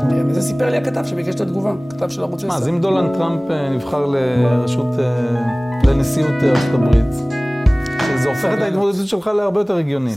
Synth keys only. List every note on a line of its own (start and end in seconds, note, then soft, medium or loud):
0.00 2.89 C#3 medium
0.00 0.10 D#5 medium
0.05 2.91 B3 medium
0.05 2.92 E4 medium
0.12 2.94 D#5 medium
2.90 4.34 F#3 medium
2.90 4.36 C#4 medium
2.97 4.38 A4 medium
2.97 4.39 E5 medium
4.35 5.79 B2 medium
4.35 5.81 B3 medium
4.42 5.82 A4 medium
4.42 4.50 D5 medium
4.51 5.86 D#5 medium
5.35 5.47 G#5 medium
5.48 5.71 A5 medium
5.72 6.06 B5 medium
5.83 6.22 C#3 medium
5.83 6.23 B3 medium
5.83 6.23 E4 medium
5.87 6.24 D#5 medium
6.41 6.65 C#3 medium
6.41 6.66 B3 medium
6.41 6.67 E4 medium
6.47 6.67 F#4 medium
6.77 7.78 C#3 medium
6.77 7.79 B3 medium
6.77 7.80 E4 medium
6.82 7.81 D#5 medium